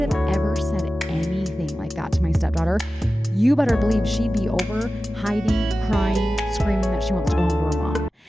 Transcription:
0.00 0.13 E3 medium
0.00 0.13 B3 medium
0.00 0.13 F#4 medium
0.00 0.13 G#4 medium
0.00 0.13 D5 medium
0.08 2.09 D2 loud
0.08 3.64 D3 medium
0.08 3.65 A3 medium
0.08 3.65 E4 medium
0.08 kick loud
0.08 closed hi-hat medium
0.13 3.66 F#4 medium
0.13 3.67 C#5 medium
0.34 closed hi-hat soft
0.56 closed hi-hat medium
0.79 closed hi-hat soft
1.01 finger snap loud
1.01 closed hi-hat medium
1.23 closed hi-hat soft
1.46 closed hi-hat medium
1.68 closed hi-hat soft
1.90 closed hi-hat medium
2.12 2.34 D2 medium
2.12 kick medium
2.12 closed hi-hat soft
2.35 3.00 D2 loud
2.35 kick medium
2.57 closed hi-hat medium
2.79 finger snap loud
2.79 closed hi-hat medium
3.02 3.67 A2 loud
3.02 kick medium
3.02 closed hi-hat soft
3.25 closed hi-hat medium
3.66 5.45 A1 loud
3.66 7.22 A2 medium
3.66 7.23 A3 medium
3.66 7.24 B3 medium
3.66 kick loud
3.66 closed hi-hat medium
3.71 7.24 G#3 medium
3.71 6.81 C#5 medium
3.91 closed hi-hat soft
4.14 closed hi-hat medium
4.37 closed hi-hat soft
4.59 finger snap loud
4.59 closed hi-hat medium
4.81 closed hi-hat soft
5.04 closed hi-hat medium
5.26 5.47 F#4 medium
5.26 closed hi-hat soft
5.48 5.91 A1 loud
5.48 5.70 C#4 medium
5.48 5.70 E4 medium
5.48 kick medium
5.48 closed hi-hat medium
5.71 5.92 F#4 medium
5.71 closed hi-hat soft
5.93 6.58 A1 loud
5.93 6.15 E4 medium
5.93 6.14 G#4 medium
5.93 6.35 A5 medium
5.93 kick medium
6.15 7.24 G#4 medium
6.15 7.23 B4 medium
6.15 closed hi-hat medium
6.38 6.59 G#5 medium
6.38 finger snap medium
6.38 closed hi-hat medium
6.60 7.25 A1 loud
6.60 6.81 E5 medium
6.60 kick medium
6.60 closed hi-hat soft
6.83 7.24 C#5 medium
6.83 closed hi-hat medium
7.24 8.08 D2 loud
7.24 8.08 D3 medium
7.24 8.08 D4 medium
7.24 8.08 F4 medium
7.24 kick loud
7.24 closed hi-hat medium
7.24 swell medium
7.30 8.08 A4 medium
7.30 7.36 G#5 medium
7.38 8.08 A5 medium
7.50 closed hi-hat soft
7.72 closed hi-hat medium
7.95 cross-stick loud
7.95 closed hi-hat soft

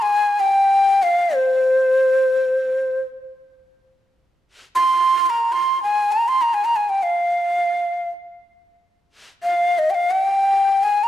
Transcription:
0.02 0.41 G#5 medium
0.40 1.04 G5 medium
1.03 1.36 F5 medium
1.35 3.01 C5 medium
4.75 5.26 C6 medium
5.26 5.54 A#5 medium
5.26 5.31 C6 medium
5.52 5.82 C6 medium
5.83 6.14 G#5 medium
6.12 6.30 A#5 medium
6.28 6.43 C6 medium
6.42 6.55 A#5 medium
6.54 6.66 G#5 medium
6.65 6.78 A#5 medium
6.76 6.91 G#5 medium
6.89 7.04 G5 medium
7.03 8.09 F5 medium
9.43 9.80 F5 medium
9.79 9.92 D#5 medium
9.90 9.96 G5 medium
9.95 10.12 F5 medium
10.11 10.85 G5 medium
10.83 11.05 G#5 medium
11.04 11.08 A#5 medium

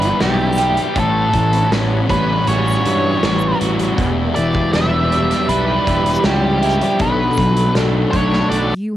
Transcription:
0.00 0.11 G1 medium
0.00 0.96 E3 medium
0.00 1.34 E3 medium
0.00 1.35 E3 medium
0.00 0.21 G3 medium
0.00 0.22 G3 medium
0.00 0.20 B3 medium
0.00 1.00 B3 medium
0.00 1.01 B3 medium
0.00 0.96 D4 medium
0.00 0.57 G4 medium
0.00 0.60 G4 medium
0.00 0.21 B4 loud
0.00 0.93 D5 medium
0.00 0.93 E5 medium
0.00 0.93 B5 medium
0.00 closed hi-hat medium
0.20 0.78 B1 medium
0.20 1.00 G3 medium
0.20 1.01 G3 medium
0.20 1.70 B3 medium
0.20 0.99 G4 medium
0.20 snare loud
0.20 closed hi-hat medium
0.58 1.00 G4 medium
0.58 2.51 G4 medium
0.58 1.01 G4 medium
0.58 closed hi-hat medium
0.77 closed hi-hat medium
0.94 1.25 A1 medium
0.94 2.85 A2 medium
0.94 2.86 A2 medium
0.94 2.08 G3 medium
0.94 3.95 C#5 medium
0.94 3.94 F#5 medium
0.94 3.94 B5 medium
0.94 kick loud
0.94 closed hi-hat medium
0.99 1.69 A4 medium
1.33 1.62 A1 medium
1.33 2.85 E3 medium
1.33 3.23 E3 medium
1.33 kick medium
1.33 closed hi-hat medium
1.53 closed hi-hat medium
1.71 2.00 A1 medium
1.71 2.46 G3 medium
1.71 3.22 B3 medium
1.71 2.85 C#4 medium
1.71 snare loud
1.71 closed hi-hat medium
2.09 2.38 A1 medium
2.09 3.98 G3 medium
2.09 3.23 G3 medium
2.09 3.98 C#4 medium
2.09 2.49 B4 medium
2.09 kick medium
2.09 closed hi-hat medium
2.47 2.76 A1 loud
2.47 3.23 G3 medium
2.47 3.98 C#4 medium
2.47 3.60 F#4 medium
2.47 3.57 C#5 loud
2.47 closed hi-hat medium
2.85 3.14 G2 medium
2.85 3.99 E3 medium
2.85 3.99 C#4 medium
2.85 3.59 F#4 medium
2.85 closed hi-hat medium
3.22 3.52 A1 medium
3.22 3.99 G3 medium
3.22 3.97 B3 medium
3.22 snare loud
3.22 closed hi-hat medium
3.60 3.89 A1 medium
3.60 3.98 F#4 medium
3.60 3.99 F#4 medium
3.60 closed hi-hat medium
3.79 closed hi-hat medium
3.97 4.26 E1 loud
3.97 5.87 E2 medium
3.97 5.88 E2 medium
3.97 4.72 B3 medium
3.97 6.97 G4 medium
3.97 6.97 D5 medium
3.97 6.97 E5 medium
3.97 8.75 B5 medium
3.97 kick loud
3.97 closed hi-hat medium
4.35 4.65 E1 medium
4.35 5.86 E3 medium
4.35 6.26 E3 medium
4.35 4.73 D5 medium
4.35 closed hi-hat medium
4.55 kick medium
4.73 5.31 E1 medium
4.73 5.48 G3 medium
4.73 5.10 B3 medium
4.73 5.88 D4 medium
4.73 5.51 E5 loud
4.73 snare loud
4.73 closed hi-hat medium
5.11 6.25 G3 medium
5.11 6.24 B3 medium
5.11 8.14 D4 medium
5.11 closed hi-hat medium
5.31 snare soft
5.31 closed hi-hat medium
5.48 5.77 B1 loud
5.48 6.25 G3 medium
5.48 8.75 D4 medium
5.48 6.62 E4 medium
5.48 6.25 B4 loud
5.48 closed hi-hat medium
5.86 6.15 E1 medium
5.86 7.00 E3 medium
5.86 7.76 D4 medium
5.86 6.61 G4 medium
5.86 kick medium
5.86 closed hi-hat medium
6.06 closed hi-hat medium
6.24 6.81 C#2 medium
6.24 7.01 G3 medium
6.24 8.49 B3 medium
6.24 7.01 G4 medium
6.24 snare loud
6.24 closed hi-hat medium
6.62 7.00 E4 medium
6.62 7.00 G4 medium
6.62 closed hi-hat medium
6.81 closed hi-hat medium
6.99 7.28 B1 medium
6.99 8.75 B2 medium
6.99 7.74 F#3 medium
6.99 8.75 D4 medium
6.99 8.75 A4 medium
6.99 7.72 B4 medium
6.99 8.75 F#5 medium
6.99 kick loud
6.99 closed hi-hat medium
7.38 7.66 B1 medium
7.38 8.75 F#3 medium
7.38 kick medium
7.38 closed hi-hat medium
7.56 closed hi-hat medium
7.75 8.04 B1 medium
7.75 8.11 F#3 medium
7.75 8.52 A3 medium
7.75 8.75 D4 medium
7.75 snare loud
7.75 closed hi-hat medium
8.11 8.42 B1 medium
8.11 8.75 F#3 medium
8.11 8.75 A3 medium
8.11 8.75 D4 medium
8.11 8.50 C#5 medium
8.11 kick medium
8.11 closed hi-hat medium
8.33 snare soft
8.50 8.75 B1 medium
8.50 8.75 A3 medium
8.50 8.75 F#4 medium
8.50 8.75 D5 loud
8.50 closed hi-hat medium

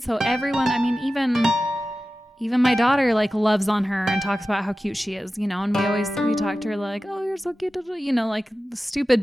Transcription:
0.20 1.55 G5 medium
0.53 0.72 A#5 medium
0.66 1.50 A5 medium
1.35 2.95 D5 medium
1.44 2.66 A#5 medium
2.65 4.04 G5 medium
4.07 5.74 G5 medium
5.74 8.72 G3 medium
5.74 8.65 G4 medium
6.17 8.72 D4 soft

